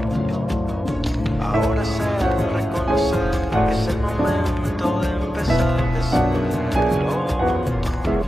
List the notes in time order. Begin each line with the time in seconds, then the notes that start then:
Already playing: D2 A2 F#4 D5
0.18 F#3
0.51 A2
0.85 D3
1.19 A2
1.53 A2 E4 A4 C#5 E5
2.20 E3 A3 C#4 F#4 C#5 F#5
2.88 E3 A3 C#4 G#4 C#5 G#5
3.53 A2 F#4 A4 D5 F#5
4.19 F#3 A3 D4 F#4 D5
4.84 F#3 A3 D4
5.48 B2 E4 B4 E5
6.12 F#3 B3 D4 F#4 D5 F#5
6.75 F#3 B3 D4 G#4 D5 G#5
7.39 E2 F#4 B4 F#5
8.06 G#3 B3 E4 G#4 E5